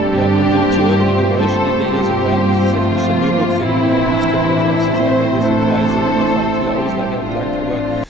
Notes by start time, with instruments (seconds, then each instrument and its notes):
Already playing: french horn section G4, flute D5
0.04 harp G2, double bass section G2, cello section G3, clarinet C4, french horn section C4, viola section D4, violin section G4 C5
0.29 harp C4
0.51 clarinet A#3, harp C5
0.73 harp F4
0.95 clarinet A3, viola section C4, french horn section F4, flute C5, harp F5
1.19 harp C5
1.40 clarinet G3, viola section A3, cello section A3, harp F4, violin section A4
1.64 harp C4
1.84 harp G3, cello section G3, viola section A#3, clarinet C4, violin section G4
2.07 harp C4
2.30 clarinet A#3, viola section C4, harp C5
2.52 harp F4
2.74 cello section F3, viola section A3, clarinet A3, violin section F4, flute C5, harp F5
2.97 harp C5
3.19 clarinet A#3, viola section A#3, harp F4
3.41 harp C4
3.62 double bass section A1, harp A2, cello section E3, french horn section C4 E4, viola section C4, clarinet C4, violin section E4 C5, flute E5
3.86 harp C4
4.07 clarinet D4, harp C5
4.29 harp E4
4.52 clarinet C4, viola section D4, harp E5, flute E5
4.75 harp C5
4.97 clarinet A3, cello section C4, viola section C4, harp E4, violin section C5
5.39 harp E3, cello section A3, clarinet D4, viola section E4, violin section A4, flute C5
5.64 harp C4
5.86 viola section D4, harp C5
6.08 harp E4
6.31 clarinet C4, viola section C4, harp E5
6.55 harp C5
6.78 cello section G3, clarinet C4, harp E4, violin section G4
7.01 harp C4
7.23 double bass section A1, harp A2, cello section F3, viola section A3, french horn section C4 D4, clarinet D4, violin section F4 C5, flute D5
7.48 harp C4
7.71 harp D5
7.95 harp C5